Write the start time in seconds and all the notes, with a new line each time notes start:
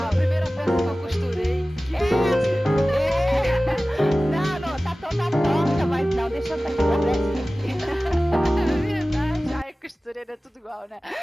Already playing: F2
0.11 F#2 C5, ride
0.44 G2, hi-hat pedal, ride
0.67 F#3 C4 F4 A#4, ride
0.77 F#2 A#4, ride
1.10 F2 G#4, hi-hat pedal, ride
1.32 F#4, ride
1.43 D#2, ride
1.76 C2, hi-hat pedal, ride
1.99 G#4, kick, ride
2.09 A#1 F#3 C4 F4 A#4
2.31 C5, ride
2.42 G#1, hi-hat pedal, ride
2.65 D#3 G#3 C#4 G#4, ride
2.76 F#1 C#5, ride
3.10 B1, hi-hat pedal, ride
3.32 snare
3.44 A#1 C5, ride
3.76 C#2 A#4, hi-hat pedal, ride
3.98 D#3 G#3 C#4 F#4 G#4
4.11 D#2, ride
4.44 C#2, hi-hat pedal, ride
4.66 snare, ride
4.78 F2, ride
4.99 muted upright bass stroke
5.11 A#2 G#4, hi-hat pedal, ride
5.32 D#3 G#3 D4 F4, ride
5.43 G#2 G4, ride
5.65 F4, snare, ride
5.77 F2, hi-hat pedal
5.99 G4
6.11 C2, ride
6.30 A#4
6.45 D2, hi-hat pedal, ride
6.57 snare
6.68 snare, ride
6.78 D#2 G#3 D4 G4 A#4, ride
7.02 ride
7.11 C2, hi-hat pedal, ride
7.35 snare, ride
7.45 G#1, ride
7.58 snare
7.68 snare
7.74 F#4
7.78 C2 G4, hi-hat pedal, ride
8.00 ride
8.11 D#2 F4, ride
8.32 F3 A#3 D#4 G4
8.43 C2, hi-hat pedal, ride
8.66 D#4, snare, ride
8.77 G#1
9.01 ride
9.10 A#1, hi-hat pedal, ride
9.35 ride
9.44 C2, snare